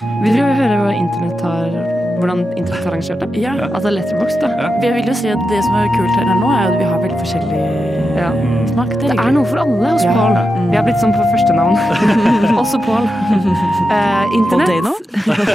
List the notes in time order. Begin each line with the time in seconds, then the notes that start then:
Already playing: A#2 G#5
0.17 F3
0.49 A#3
0.80 D#4
1.11 F4
1.27 C#5
1.43 D#4
1.72 A#3 D#5
2.03 F3
2.17 C#5
2.32 A#3
2.63 F#2
2.94 C#3
3.23 A#3
3.53 D#4 C#5
3.86 G#4
4.00 D#5
4.17 D#4
4.46 A#3 F5
4.77 C#3
4.90 F#5
5.06 A#3
5.33 D#2 A#5
5.64 A#2
5.92 A#3
6.21 F4
6.50 G4
6.64 D#5
6.79 F4
7.08 F2 F5
7.39 G#3
7.56 C#5
7.68 G4 D#5
7.98 D#2
8.29 A#2
8.58 A#3
8.88 F4 C#5
9.20 G4
9.35 D#5
9.49 F4
9.79 A#3 F5
10.10 A#2
10.21 G5
10.39 A#3
10.68 C#2 F5
11.01 G#2
11.35 C4
11.65 D#4 A#5
11.99 G#4
12.29 D#4
12.56 C4 G#5
12.87 G#2
13.17 C4
13.46 F#2 A#5
13.76 C#3
14.05 A#3
14.12 C6
14.34 C#4
14.63 G#4
14.79 C#6